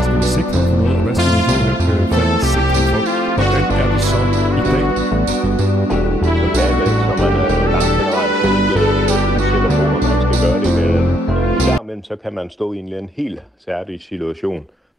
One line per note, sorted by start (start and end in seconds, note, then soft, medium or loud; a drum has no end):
0.00 0.42 B1 medium
0.00 0.20 F#3 soft
0.00 0.56 G3 medium
0.00 0.21 B3 soft
0.00 0.21 D4 medium
0.00 0.50 D4 medium
0.00 0.56 D4 medium
0.00 0.56 F#4 medium
0.00 0.56 B4 medium
0.21 0.53 G2 medium
0.21 0.54 F#3 medium
0.21 0.53 B3 medium
0.21 0.51 D4 medium
0.21 tambourine medium
0.52 1.05 F1 loud
0.52 0.84 E3 soft
0.52 1.04 F3 medium
0.52 1.04 A3 medium
0.52 0.84 A3 soft
0.52 0.84 C4 medium
0.52 1.04 E4 medium
0.52 1.05 C5 medium
0.52 tambourine soft
0.84 1.16 F2 medium
0.84 1.17 E3 medium
0.84 1.16 A3 medium
0.84 1.14 C4 loud
1.15 1.42 F2 medium
1.15 1.77 A3 medium
1.15 1.47 A3 medium
1.15 1.48 C4 medium
1.15 1.77 F4 loud
1.15 1.78 F4 medium
1.15 1.78 C5 medium
1.15 1.78 E5 medium
1.47 1.74 C2 medium
1.47 1.79 F2 medium
1.47 1.79 A3 medium
1.47 1.78 C4 medium
1.47 tambourine medium
1.79 2.05 F2 medium
1.79 2.11 E3 soft
1.79 2.12 A3 medium
1.79 2.11 C4 soft
1.79 tambourine soft
2.10 2.37 E2 medium
2.10 2.44 E3 medium
2.10 2.91 A3 medium
2.10 2.43 A3 medium
2.10 2.42 C4 medium
2.10 2.92 E4 medium
2.10 2.92 A4 medium
2.10 2.43 A4 medium
2.10 2.93 C5 medium
2.10 tambourine soft
2.42 2.93 C2 medium
2.42 2.74 E3 soft
2.42 2.74 A3 soft
2.42 2.75 C4 soft
2.42 3.07 G4 loud
2.42 tambourine soft
2.74 3.06 F2 medium
2.74 3.07 E3 medium
2.74 3.06 A3 medium
2.74 3.05 C4 medium
2.74 tambourine medium
3.06 3.38 A3 soft
3.06 3.38 C4 soft
3.06 3.37 F4 medium
3.06 tambourine soft
3.37 3.63 G1 loud
3.37 3.70 G2 medium
3.37 3.70 F#3 medium
3.37 3.58 G3 medium
3.37 3.70 B3 medium
3.37 3.58 D4 medium
3.37 3.69 D4 medium
3.37 3.71 F#4 loud
3.37 3.59 F#4 medium
3.37 3.59 B4 medium
3.37 tambourine soft
3.69 4.61 G1 medium
3.69 4.00 F#3 soft
3.69 4.30 G3 medium
3.69 4.01 B3 soft
3.69 4.30 D4 medium
3.69 4.04 D4 medium
3.69 4.01 D4 medium
3.69 4.30 F#4 medium
3.69 4.31 B4 medium
3.69 tambourine soft
4.01 4.33 G2 medium
4.01 4.33 F#3 medium
4.01 4.33 B3 medium
4.01 4.31 D4 medium
4.01 4.52 E4 medium
4.01 tambourine medium
4.32 4.63 F#3 soft
4.32 4.64 B3 soft
4.32 4.64 D4 soft
4.32 tambourine soft
4.51 5.60 F#4 medium
4.63 4.90 G1 medium
4.63 4.96 G2 medium
4.63 4.96 F#3 medium
4.63 5.44 G3 medium
4.63 4.95 B3 medium
4.63 5.44 D4 medium
4.63 4.94 D4 medium
4.63 5.45 F#4 medium
4.63 5.45 B4 medium
4.63 tambourine soft
4.95 5.03 A1 soft
4.95 5.26 F#3 soft
4.95 5.26 B3 soft
4.95 5.27 D4 soft
4.95 tambourine soft
5.11 5.24 A1 medium
5.27 5.33 G1 soft
5.27 5.59 G2 medium
5.27 5.59 F#3 medium
5.27 5.59 B3 medium
5.27 5.57 D4 medium
5.27 tambourine medium
5.44 5.56 G1 medium
5.59 5.84 G2 medium
5.59 5.90 F#3 soft
5.59 5.91 B3 soft
5.59 5.91 D4 medium
5.59 tambourine soft
5.88 6.16 E1 loud
5.88 6.22 E3 medium
5.88 6.10 G3 medium
5.88 6.23 A3 medium
5.88 6.10 D4 medium
5.88 6.23 D4 medium
5.88 6.11 F#4 medium
5.88 6.21 G4 medium
5.88 6.11 A4 medium
5.88 tambourine soft
6.21 6.47 E1 loud
6.21 6.82 G3 medium
6.21 6.83 D4 medium
6.21 6.54 D4 soft
6.21 6.83 F#4 medium
6.21 6.54 G4 medium
6.21 6.83 A4 medium
6.21 tambourine soft
6.25 6.53 A3 soft
6.25 6.58 E4 medium
6.54 6.79 B1 medium
6.54 6.86 E3 medium
6.54 6.86 A3 medium
6.54 6.86 D4 medium
6.54 7.21 F#4 medium
6.54 tambourine medium
6.86 7.11 A1 medium
6.86 7.17 A3 soft
6.86 7.18 D4 soft
6.86 tambourine soft
7.16 7.43 F#1 medium
7.16 7.49 E3 medium
7.16 7.97 G3 medium
7.16 7.49 A3 medium
7.16 7.98 D4 medium
7.16 7.48 D4 medium
7.16 7.47 G4 medium
7.16 7.68 G4 medium
7.16 7.99 A4 medium
7.16 7.98 F#5 medium
7.16 tambourine soft
7.48 7.99 E1 medium
7.48 7.79 A3 soft
7.48 7.80 D4 soft
7.48 7.80 G4 soft
7.48 tambourine soft
7.67 8.15 A4 medium
7.80 8.12 E3 medium
7.80 8.12 A3 medium
7.80 8.12 D4 medium
7.80 8.10 G4 medium
7.80 tambourine medium
8.11 8.45 A3 soft
8.11 8.44 D4 soft
8.11 8.43 G4 medium
8.11 8.78 B4 loud
8.11 tambourine soft
8.43 8.69 G1 medium
8.43 8.75 G2 medium
8.43 8.76 F#3 medium
8.43 8.63 G3 medium
8.43 8.75 B3 medium
8.43 8.64 D4 medium
8.43 8.74 D4 medium
8.43 8.64 F#4 medium
8.43 8.65 B4 medium
8.43 tambourine soft
8.74 9.66 G1 medium
8.74 9.08 F#3 soft
8.74 9.35 G3 medium
8.74 9.06 B3 soft
8.74 9.06 D4 medium
8.74 9.35 D4 medium
8.74 9.36 F#4 medium
8.74 9.10 A4 medium
8.74 9.36 B4 medium
8.74 tambourine soft
9.06 9.38 G2 medium
9.06 9.38 B3 medium
9.06 9.37 D4 medium
9.06 9.38 G4 medium
9.06 tambourine medium
9.38 9.69 F#3 soft
9.38 9.70 B3 soft
9.38 9.70 D4 soft
9.38 9.72 F#4 medium
9.38 tambourine soft
9.69 9.95 D2 loud
9.69 10.01 G2 medium
9.69 10.02 F#3 medium
9.69 10.50 G3 medium
9.69 10.02 B3 medium
9.69 10.50 D4 medium
9.69 10.65 D4 medium
9.69 10.00 D4 medium
9.69 10.51 F#4 medium
9.69 10.51 A4 medium
9.69 tambourine soft
10.01 10.52 B1 medium
10.01 10.32 F#3 soft
10.01 10.33 B3 soft
10.01 10.33 D4 soft
10.01 tambourine soft
10.33 10.64 G2 medium
10.33 10.65 F#3 medium
10.33 10.65 B3 medium
10.33 10.64 D4 medium
10.33 tambourine medium
10.63 11.15 F1 loud
10.63 10.96 E3 soft
10.63 11.15 F3 medium
10.63 11.14 A3 medium
10.63 10.97 A3 medium
10.63 10.96 C4 medium
10.63 11.15 E4 medium
10.63 11.16 C5 medium
10.63 tambourine soft
10.96 11.28 F2 medium
10.96 11.28 E3 medium
10.96 11.28 A3 medium
10.96 11.28 C4 medium
11.27 11.53 F1 medium
11.27 11.78 A3 medium
11.27 11.60 A3 soft
11.27 11.60 C4 medium
11.27 11.78 F4 medium
11.27 11.35 A4 medium
11.27 11.78 E5 medium
11.36 11.78 B4 medium
11.59 11.78 C2 medium
11.59 11.78 F2 medium
11.59 11.78 A3 medium
11.59 11.78 C4 medium
11.59 tambourine medium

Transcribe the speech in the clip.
Skal vi sigte ham for noget? Og hvad skal vi i givet øh, fald sigte ham for? Hvordan er det så i dag? Som det er i dag, så er man øh, langt hen ad vejen slet ikke øh, usikker på, om man skal gøre det en eller anden. En gang imellem, så kan man stå i en eller anden helt særlig situation.